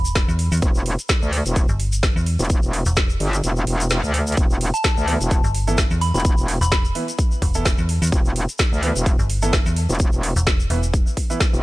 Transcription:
Already playing: E1 B5
0.05 closed hi-hat, shaker
0.15 kick, snare, closed hi-hat, shaker
0.28 E2, shaker
0.39 open hi-hat
0.52 E2, closed hi-hat, shaker
0.57 closed hi-hat
0.62 E1, kick, closed hi-hat, shaker
0.75 shaker
0.86 open hi-hat
0.99 closed hi-hat, shaker
1.09 kick, snare, closed hi-hat, shaker
1.22 D2, shaker
1.33 open hi-hat
1.46 E1, closed hi-hat, shaker
1.56 kick, closed hi-hat, shaker
1.69 G1, shaker
1.80 open hi-hat
1.92 closed hi-hat, shaker
2.03 kick, snare, closed hi-hat, shaker
2.16 E2, shaker
2.26 open hi-hat
2.39 E1, closed hi-hat, shaker
2.45 closed hi-hat
2.50 kick, closed hi-hat, shaker
2.63 E1, shaker
2.73 open hi-hat
2.86 E1, closed hi-hat, shaker
2.96 kick, snare, closed hi-hat, shaker
3.10 shaker
3.20 G1, open hi-hat
3.33 closed hi-hat, shaker
3.44 E1, closed hi-hat, shaker
3.57 shaker
3.67 E1, open hi-hat
3.80 closed hi-hat, shaker
3.90 snare, closed hi-hat, shaker
4.03 D2, shaker
4.14 open hi-hat
4.27 closed hi-hat, shaker
4.32 closed hi-hat
4.37 E1, kick, closed hi-hat, shaker
4.50 shaker
4.61 open hi-hat
4.74 A5, closed hi-hat, shaker
4.84 kick, snare, closed hi-hat, shaker
4.97 D2, shaker
5.08 E3 B3 E4 B4, open hi-hat
5.21 E1, closed hi-hat, shaker
5.31 kick, closed hi-hat, shaker
5.44 G1, shaker
5.54 open hi-hat
5.67 E3 B3 E4 A4, closed hi-hat, shaker
5.78 kick, snare, closed hi-hat, shaker
5.91 E2, shaker
6.01 B5, open hi-hat
6.14 E1 B5, closed hi-hat, shaker
6.20 closed hi-hat
6.25 kick, closed hi-hat, shaker
6.38 E1, shaker
6.48 open hi-hat
6.61 E1 B5, closed hi-hat, shaker
6.72 B5, kick, snare, closed hi-hat, shaker
6.85 shaker
6.95 E3 B3 E4 B4, open hi-hat
7.08 closed hi-hat, shaker
7.19 kick, closed hi-hat, shaker
7.31 shaker
7.42 E1, kick, open hi-hat
7.54 E3 B3 E4 A4, closed hi-hat, shaker
7.65 kick, snare, closed hi-hat, shaker
7.78 E2, shaker
7.89 open hi-hat
8.02 E2, closed hi-hat, shaker
8.07 closed hi-hat
8.12 E1, kick, shaker
8.25 shaker
8.36 open hi-hat
8.49 closed hi-hat, shaker
8.59 kick, snare, closed hi-hat, shaker
8.72 D2, shaker
8.83 E3 B3 E4 B4, open hi-hat
8.96 E1, closed hi-hat, shaker
9.06 kick, closed hi-hat, shaker
9.19 G1, shaker
9.30 open hi-hat
9.42 E3 B3 E4 A4, closed hi-hat, shaker
9.53 kick, snare, closed hi-hat, shaker
9.66 E2, shaker
9.76 open hi-hat
9.89 E1, closed hi-hat, shaker
9.95 closed hi-hat
9.99 kick, closed hi-hat, shaker
10.13 E1, shaker
10.23 open hi-hat
10.36 E1, closed hi-hat, shaker
10.47 kick, snare, closed hi-hat, shaker
10.60 shaker
10.70 E1 E3 B3 E4 B4, open hi-hat
10.83 closed hi-hat, shaker
10.94 kick, closed hi-hat, shaker
11.07 shaker
11.17 kick, open hi-hat
11.30 E3 B3 E4 B4, closed hi-hat, shaker
11.40 kick, snare, closed hi-hat, shaker
11.53 E1, shaker

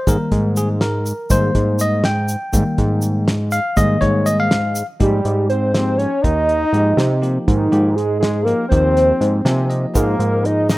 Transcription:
0.07 G#2 D#3 G3 A#3 A#4, kick, closed hi-hat, shaker
0.32 G#2, kick, snare, closed hi-hat
0.56 G#4, closed hi-hat, shaker
0.81 A#4, snare, closed hi-hat
1.06 closed hi-hat, shaker
1.30 G#2 D#3 G3 A#3 C5, kick, closed hi-hat, shaker
1.55 G#2, kick, snare, closed hi-hat
1.79 D#5, closed hi-hat, shaker
2.04 G5, snare, closed hi-hat
2.28 closed hi-hat, shaker
2.53 G#2 D#3 G3 A#3, kick, closed hi-hat, shaker
2.78 G#2, kick, snare, closed hi-hat
3.02 closed hi-hat, shaker
3.28 snare, closed hi-hat
3.51 F5, closed hi-hat, shaker
3.77 G#2 D#3 G3 A#3 D#5, kick, closed hi-hat, shaker
4.01 G#2 C#5, kick, snare, closed hi-hat
4.26 D#5, closed hi-hat, shaker
4.40 F5
4.51 snare, closed hi-hat
4.75 closed hi-hat, shaker
5.00 G#2 F3 G3 A#3 D#4 G4, kick, closed hi-hat
5.25 G#2, closed hi-hat
5.49 C4 C5, closed hi-hat
5.74 F3 A#3 C4 D#4 G4 C5, snare, closed hi-hat
5.98 C#4 C#5, closed hi-hat
6.23 D#2 D#4 D#5, kick, closed hi-hat
6.49 closed hi-hat
6.73 G#2 F3 A#3 D#4 G4, closed hi-hat
6.97 C3, snare, closed hi-hat
7.21 F3 A#3 D#4 G4, closed hi-hat
7.46 G#2 D#3 D#4, kick, closed hi-hat
7.72 G#2 F3 A#3 D#4 G4, closed hi-hat
7.96 G#3 G#4, closed hi-hat
8.20 G#3 G#4, snare, closed hi-hat
8.43 F3 A#3 D#4 G4 A#4
8.48 closed hi-hat
8.69 D#2 F3 A#3 C4 D#4 G4 C5, kick, closed hi-hat
8.97 snare, closed hi-hat
9.21 G#2, snare, closed hi-hat
9.45 C3 F3 A#3 D#4 G4 G#5, snare, closed hi-hat
9.70 D#5, closed hi-hat
9.94 G#2 F3 A#3 D#4 G#4 A#4, kick, closed hi-hat, shaker
10.19 G#2, closed hi-hat
10.45 D#4 D#5, closed hi-hat
10.69 F3 A#3 D#4 G#4 D#5, snare, closed hi-hat, shaker

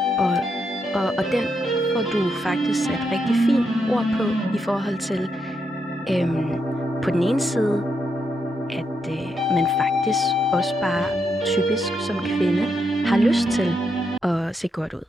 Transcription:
Already playing: G3 B3 D4 F4 G5 A5
0.42 F5
0.84 D5
1.18 D3 F#3 C4 E5 A5
1.25 C5
1.65 A#4
2.05 F4
2.46 D4
2.85 C4
3.25 A#3
3.66 A3
6.07 C3 D4 E4 G4 A#4
9.38 G5
10.19 G5
10.60 D5
10.95 G2 G3 D4 F4 A5
11.01 D5
11.42 A#4
11.83 F4
12.23 D4
12.63 D4
13.04 A#3
13.46 B3

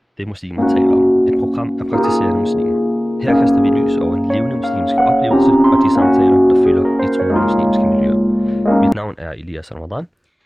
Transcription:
0.56 G#2 A#3 C#4
0.61 D#4 F#4
1.91 C#3 A#3 D#4
1.96 F4 G4
2.04 G#4
3.26 F#2 A#3 C#4
3.31 D#4 G#4
4.30 C#5
4.64 F5
4.98 F#5
5.30 D#3 C4 C#4 F4 G4 A#5
5.64 C6
5.95 A#3 C#4
5.99 G#1 D#4 F#4
6.66 G#4
6.85 A#4
6.99 C5
7.20 C#5
7.30 G#3 A#3 D#4
7.35 C#2 F4
8.65 G#3 A#3
8.69 F#1 C#4 D#4

